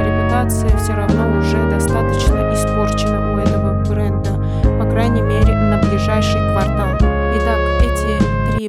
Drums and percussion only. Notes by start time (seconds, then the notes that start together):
0.29 closed hi-hat
0.68 kick, closed hi-hat
1.09 snare, closed hi-hat
1.49 closed hi-hat
1.88 closed hi-hat
2.27 kick, closed hi-hat
2.67 closed hi-hat
3.06 closed hi-hat
3.46 snare, closed hi-hat
3.85 closed hi-hat
4.24 closed hi-hat
4.63 kick, closed hi-hat
5.03 closed hi-hat
5.42 kick, closed hi-hat
5.83 snare, closed hi-hat
6.22 closed hi-hat
6.61 closed hi-hat
7.00 kick, closed hi-hat
7.40 closed hi-hat
7.80 kick, closed hi-hat
8.20 snare, closed hi-hat